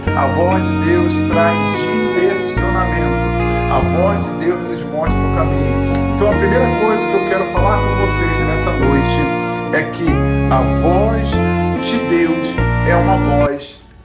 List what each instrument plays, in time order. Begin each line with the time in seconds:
Already playing: string section A#4
0.06 grand piano F#1 F#2 F#3 A#3 D#4 A#4, fretless electric bass F#2, pedal steel guitar A#4, string section D#5 F#5 D#6
0.48 grand piano F#3 A#3 D#4 A#4, cello D#4
0.90 grand piano F#3 A#3 D#4 F#4
1.32 grand piano G#1 G#2 G#3 B3 D#4 B4, fretless electric bass G#2, cello G#4, pedal steel guitar B4, string section B4 D#5 G#5
1.74 grand piano G#3 B3 D#4 B4, cello F#4
2.16 grand piano G#3 B3 D#4 C#5
2.56 fretless electric bass A#1, grand piano A#1 A#2 F3 A#3 D4 A#4, cello F4, pedal steel guitar A#4, string section A#4 D5 F5 D6
2.97 grand piano F3 A#3 D4 A#4
3.39 grand piano F3 A#3 D4 G#4, pedal steel guitar G#4
3.82 fretless electric bass F2
4.24 grand piano F3 A#3 D4 A#4
4.64 grand piano F3 A#3 D4 A#4
5.06 fretless electric bass F#1, grand piano F#1 F#2 F#3 A#3 C#4 G#4, cello C#4, pedal steel guitar F#4, string section G#5 A#5 C#6
5.47 grand piano F#3 A#3 C#4 G#4
5.90 grand piano F#3 A#3 C#4 F5
6.30 grand piano D#2 D#3 F#3 A#3 D#4 A#4, fretless electric bass D#2, cello F4, pedal steel guitar A#4, string section D#5 D#6
6.74 grand piano F#3 A#3 D#4 A#4
7.16 grand piano F#3 A#3 D#4 G#4
7.56 grand piano G#1 G#2 G#3 B3 D#4 B4, fretless electric bass G#1, cello F#4, string section B4 D#5 G#5, pedal steel guitar B4
7.98 grand piano G#3 B3 D#4 B4
8.39 grand piano G#3 B3 D#4 F5
8.80 grand piano A#1 A#2 F3 A#3 D4 A#4, fretless electric bass A#1, string section A#4 D5 F5 D6, pedal steel guitar A#4
8.84 cello F4
9.22 grand piano F3 A#3 D4 A#4
9.65 grand piano F3 A#3 D4 A#4
10.06 grand piano C#2 C#3 F3 G#3 C#4 G#4, fretless electric bass C#2, string section G#4 C#5 C#6, pedal steel guitar G#4
10.10 cello C#4
10.49 grand piano F3 G#3 C#4 G#4
10.88 grand piano F3 G#3 C#4 G#4
11.32 grand piano F1 F2 F3 C4 D#4 A4, fretless electric bass F2, cello F4, pedal steel guitar A4, string section A4 D#5 C6
11.74 grand piano F3 C4 D#4 A4, cello C4
12.16 grand piano F3 C4 D#4 F4
12.57 grand piano A#1 A#2 F3 A#3 D4 A#4, fretless electric bass A#1, cello D4, string section A#4 D5 F5 D6, pedal steel guitar A#4
13.01 grand piano F3 A#3 D4 A#4
13.41 grand piano F3 A#3 D4 A#4, pedal steel guitar F4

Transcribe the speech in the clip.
A voz de Deus traz direcionamento. A voz de Deus nos mostra o caminho. Então a primeira coisa que eu quero falar com vocês nessa noite é que a voz de Deus é uma voz